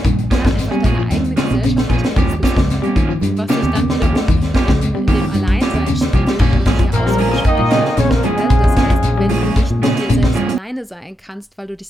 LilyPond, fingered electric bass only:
\new Staff \with { instrumentName = "Fingered electric bass" } { \clef bass \time 4/4 \key bes \dorian \tempo 4 = 113 bes,,8 r16 aes,,8 r16 bes,8 ees,8 r16 bes,,8. bes,,16 r16 | ees,8 r16 des,8 r16 ees8 g,8 r16 ees,8. ees,16 r16 | ees,8 r16 des,8 r16 ees8 g,8 r16 ees,8. c,16 r16 | bes,,16 f,16 aes,,16 r16 bes,,4 r16 bes,8 r16 bes,,8 r8 |
bes,,16 f,16 aes,,16 r16 bes,,4 r16 bes,8 r16 bes,,8 r8 | }